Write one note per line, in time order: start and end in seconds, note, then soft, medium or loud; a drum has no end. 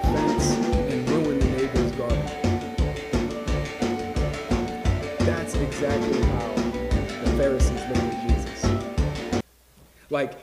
0.02 0.14 G1 loud
0.02 0.20 G3 medium
0.02 0.20 B3 medium
0.02 0.19 D4 medium
0.02 0.18 G4 medium
0.02 0.37 A#5 loud
0.02 kick loud
0.02 snare medium
0.15 0.37 G4 medium
0.15 snare medium
0.20 0.36 G3 soft
0.20 0.37 B3 medium
0.20 0.37 D4 medium
0.20 muted upright bass stroke medium
0.27 snare loud
0.36 0.48 D2 loud
0.36 0.54 G2 loud
0.36 0.54 D3 medium
0.36 0.55 G3 medium
0.36 0.54 B3 loud
0.36 0.54 D4 loud
0.36 0.53 G4 loud
0.36 0.55 A4 medium
0.36 0.54 G5 loud
0.36 snare medium
0.50 snare loud
0.54 0.71 G3 medium
0.54 0.72 B3 medium
0.54 0.72 D4 medium
0.54 0.71 G4 medium
0.54 1.03 B4 loud
0.54 0.72 G5 loud
0.54 muted upright bass stroke medium
0.61 snare loud
0.71 0.83 G1 loud
0.71 0.89 G2 medium
0.71 0.89 D3 medium
0.71 0.89 G3 medium
0.71 0.90 B3 medium
0.71 0.89 D4 medium
0.71 0.88 G4 medium
0.71 kick loud
0.71 ride loud
0.88 1.06 G3 soft
0.88 1.06 B3 soft
0.88 1.07 D4 medium
0.88 1.06 G4 medium
0.88 muted upright bass stroke medium
0.88 ride medium
1.05 1.16 C2 medium
1.05 1.23 G2 medium
1.05 1.23 D3 medium
1.05 1.24 G3 medium
1.05 1.24 B3 medium
1.05 1.23 D4 medium
1.05 1.21 G4 loud
1.05 snare loud
1.05 ride loud
1.23 1.34 B1 medium
1.23 1.39 G3 medium
1.23 1.41 B3 medium
1.23 1.41 D4 medium
1.23 1.40 G4 medium
1.23 1.40 B4 medium
1.23 ride medium
1.40 1.52 G1 loud
1.40 1.58 G3 medium
1.40 1.58 B3 medium
1.40 1.57 D4 medium
1.40 1.58 D5 medium
1.40 kick loud
1.40 snare soft
1.40 ride medium
1.44 1.56 G4 medium
1.57 1.74 G3 soft
1.57 1.74 B3 soft
1.57 1.75 D4 medium
1.57 1.75 G4 medium
1.57 1.75 E5 medium
1.57 muted upright bass stroke medium
1.57 ride medium
1.74 1.86 D2 medium
1.74 1.92 G2 medium
1.74 1.92 D3 medium
1.74 1.92 G3 medium
1.74 1.93 B3 medium
1.74 1.92 D4 loud
1.74 1.91 G4 loud
1.74 2.06 D5 medium
1.74 kick medium
1.74 snare loud
1.74 ride medium
1.92 2.08 G3 soft
1.92 2.09 B3 medium
1.92 2.09 D4 soft
1.92 2.09 G4 medium
1.92 muted upright bass stroke medium
1.92 ride medium
2.08 2.20 D2 loud
2.08 2.26 D3 medium
2.08 2.26 F#3 medium
2.08 2.27 C4 medium
2.08 2.27 D4 medium
2.08 2.25 A4 medium
2.08 2.24 D5 medium
2.08 kick loud
2.08 ride medium
2.26 2.44 C4 soft
2.26 2.45 D4 soft
2.26 2.44 A4 medium
2.26 3.29 F#5 medium
2.26 muted upright bass stroke medium
2.26 ride medium
2.44 2.54 F#2 medium
2.44 2.61 D3 medium
2.44 2.61 F#3 medium
2.44 2.62 C4 medium
2.44 2.62 D4 medium
2.44 2.60 A4 medium
2.44 snare loud
2.44 ride medium
2.61 2.77 C4 soft
2.61 2.79 D4 medium
2.61 2.78 A4 medium
2.61 muted upright bass stroke medium
2.61 ride medium
2.77 2.89 D2 loud
2.77 2.95 F#3 medium
2.77 2.96 C4 medium
2.77 2.95 D4 medium
2.77 2.93 A4 medium
2.77 kick loud
2.77 ride medium
2.95 3.12 C4 medium
2.95 3.12 D4 medium
2.95 3.12 A4 medium
2.95 muted upright bass stroke medium
2.95 ride medium
3.11 3.23 A2 medium
3.11 3.29 D3 loud
3.11 3.30 F#3 loud
3.11 3.30 C4 loud
3.11 3.29 D4 medium
3.11 3.28 A4 loud
3.11 kick medium
3.11 snare loud
3.11 ride medium
3.29 3.45 C4 soft
3.29 3.46 D4 soft
3.29 3.46 A4 medium
3.29 3.80 D5 loud
3.29 muted upright bass stroke medium
3.29 ride medium
3.45 3.58 D2 loud
3.45 3.63 D3 medium
3.45 3.64 F#3 medium
3.45 3.64 C4 medium
3.45 3.63 D4 medium
3.45 3.61 A4 medium
3.45 kick loud
3.45 snare soft
3.45 ride medium
3.62 3.79 C4 soft
3.62 3.80 D4 soft
3.62 3.81 A4 medium
3.62 muted upright bass stroke medium
3.62 ride medium
3.79 3.92 G2 medium
3.79 3.98 D3 medium
3.79 3.98 F#3 medium
3.79 3.98 C4 medium
3.79 3.97 D4 medium
3.79 3.95 A4 loud
3.79 4.13 F#5 loud
3.79 snare loud
3.79 ride loud
3.96 4.10 F#2 loud
3.96 4.14 C4 soft
3.96 4.15 D4 medium
3.96 4.15 A4 medium
3.96 ride medium
4.14 4.27 D2 loud
4.14 4.32 F#3 medium
4.14 4.33 C4 medium
4.14 4.32 D4 medium
4.14 4.30 A4 medium
4.14 4.31 D5 loud
4.14 kick loud
4.14 snare soft
4.14 ride medium
4.32 4.49 C4 soft
4.32 4.49 D4 medium
4.32 4.50 A4 medium
4.32 4.49 E5 medium
4.32 muted upright bass stroke medium
4.32 ride medium
4.48 4.61 A2 medium
4.48 4.67 D3 loud
4.48 4.67 F#3 loud
4.48 4.67 C4 loud
4.48 4.66 D4 medium
4.48 4.65 A4 medium
4.48 4.84 F#5 medium
4.48 kick medium
4.48 snare loud
4.48 ride medium
4.66 4.83 C4 soft
4.66 4.84 D4 medium
4.66 4.84 A4 medium
4.66 muted upright bass stroke medium
4.66 ride medium
4.83 4.96 F#2 loud
4.83 5.01 D3 medium
4.83 5.02 F#3 medium
4.83 5.02 C4 medium
4.83 5.01 D4 medium
4.83 4.99 A4 medium
4.83 5.00 E5 loud
4.83 kick loud
4.83 snare soft
4.83 ride medium
5.01 5.19 C4 soft
5.01 5.18 D4 medium
5.01 5.18 A4 medium
5.01 5.17 D5 medium
5.01 muted upright bass stroke medium
5.01 ride medium
5.18 5.30 F#2 medium
5.18 5.36 D3 medium
5.18 5.36 F#3 medium
5.18 5.36 C4 medium
5.18 5.35 D4 medium
5.18 5.34 A4 medium
5.18 5.52 D5 loud
5.18 snare loud
5.18 ride loud
5.35 5.52 C4 soft
5.35 5.53 D4 soft
5.35 5.53 A4 medium
5.35 muted upright bass stroke medium
5.35 ride medium
5.52 5.65 D2 loud
5.52 5.70 F#3 medium
5.52 5.70 C4 medium
5.52 5.69 D4 medium
5.52 5.67 A4 medium
5.52 5.89 C5 medium
5.52 kick loud
5.52 ride medium
5.69 5.86 C4 soft
5.69 5.86 D4 soft
5.69 5.87 A4 medium
5.69 muted upright bass stroke medium
5.69 snare soft
5.69 ride medium
5.86 6.00 A2 medium
5.86 6.04 D3 medium
5.86 6.04 F#3 medium
5.86 6.05 C4 medium
5.86 6.04 D4 medium
5.86 6.23 A4 medium
5.86 6.02 A4 loud
5.86 snare medium
6.00 6.22 A4 medium
6.00 snare medium
6.05 6.22 C4 soft
6.05 6.22 D4 medium
6.05 muted upright bass stroke medium
6.11 snare loud
6.21 6.33 G1 medium
6.21 6.39 G2 medium
6.21 6.39 D3 medium
6.21 6.39 G3 loud
6.21 6.39 B3 medium
6.21 6.37 D4 medium
6.21 6.36 G4 medium
6.21 6.54 B4 loud
6.21 kick loud
6.21 snare soft
6.21 ride medium
6.37 6.55 G3 soft
6.37 6.55 B3 soft
6.37 6.56 D4 soft
6.37 6.56 G4 soft
6.37 muted upright bass stroke medium
6.37 ride medium
6.55 6.68 C2 medium
6.55 6.73 G2 medium
6.55 6.73 D3 medium
6.55 6.74 G3 medium
6.55 6.73 B3 medium
6.55 6.72 D4 medium
6.55 6.71 G4 medium
6.55 snare loud
6.55 ride medium
6.72 6.85 B1 loud
6.72 6.88 G3 medium
6.72 6.90 B3 soft
6.72 6.91 D4 medium
6.72 6.90 G4 medium
6.72 6.90 B4 medium
6.72 ride medium
6.90 7.02 G1 loud
6.90 7.08 G3 medium
6.90 7.07 B3 medium
6.90 7.06 D4 medium
6.90 7.05 G4 medium
6.90 7.08 D5 loud
6.90 kick loud
6.90 ride medium
7.06 7.23 G3 soft
7.06 7.23 B3 medium
7.06 7.24 D4 soft
7.06 7.24 G4 medium
7.06 7.24 E5 medium
7.06 muted upright bass stroke medium
7.06 ride medium
7.23 7.36 B1 loud
7.23 7.42 G2 medium
7.23 7.42 D3 medium
7.23 7.42 G3 medium
7.23 7.42 B3 loud
7.23 7.41 D4 medium
7.23 7.40 G4 loud
7.23 7.58 D5 medium
7.23 kick medium
7.23 snare loud
7.23 ride medium
7.41 7.57 G3 soft
7.41 7.59 B3 soft
7.41 7.59 D4 medium
7.41 7.59 G4 medium
7.41 muted upright bass stroke medium
7.41 ride medium
7.58 7.71 C2 loud
7.58 7.76 C3 medium
7.58 7.77 G3 medium
7.58 7.77 C4 loud
7.58 7.76 E4 loud
7.58 7.74 G4 loud
7.58 7.75 D5 loud
7.58 kick loud
7.58 ride medium
7.75 7.93 C4 soft
7.75 7.94 E4 medium
7.75 7.94 G4 medium
7.75 8.62 G5 loud
7.75 muted upright bass stroke medium
7.75 ride medium
7.93 8.05 E2 medium
7.93 8.11 C3 medium
7.93 8.11 G3 medium
7.93 8.12 C4 medium
7.93 8.11 E4 medium
7.93 8.09 G4 medium
7.93 snare loud
7.93 ride medium
8.10 8.28 C4 medium
8.10 8.28 E4 medium
8.10 8.28 G4 medium
8.10 muted upright bass stroke medium
8.10 ride medium
8.28 8.40 C2 loud
8.28 8.45 G3 medium
8.28 8.46 C4 medium
8.28 8.46 E4 medium
8.28 8.44 G4 medium
8.28 kick loud
8.28 ride medium
8.45 8.62 C4 medium
8.45 8.63 E4 medium
8.45 8.63 G4 medium
8.45 muted upright bass stroke medium
8.45 ride medium
8.62 8.74 G2 loud
8.62 8.80 C3 medium
8.62 8.80 G3 medium
8.62 8.81 C4 medium
8.62 8.81 E4 medium
8.62 8.79 G4 medium
8.62 8.79 E5 loud
8.62 kick medium
8.62 snare loud
8.62 ride medium
8.79 8.98 E4 soft
8.79 8.97 G4 medium
8.79 9.31 D5 loud
8.79 muted upright bass stroke medium
8.79 ride medium
8.83 8.97 C4 soft
8.97 9.08 D2 loud
8.97 9.14 D3 medium
8.97 9.15 F#3 medium
8.97 9.15 C4 medium
8.97 9.15 D4 medium
8.97 9.12 A4 medium
8.97 kick loud
8.97 ride medium
9.14 9.31 C4 soft
9.14 9.31 D4 medium
9.14 9.31 A4 medium
9.14 muted upright bass stroke medium
9.14 snare soft
9.14 ride medium
9.31 9.41 G2 loud
9.31 9.41 D3 medium
9.31 9.41 F#3 medium
9.31 9.41 C4 loud
9.31 9.41 D4 medium
9.31 9.41 A4 medium
9.31 9.41 F#5 loud
9.31 snare loud
9.31 ride loud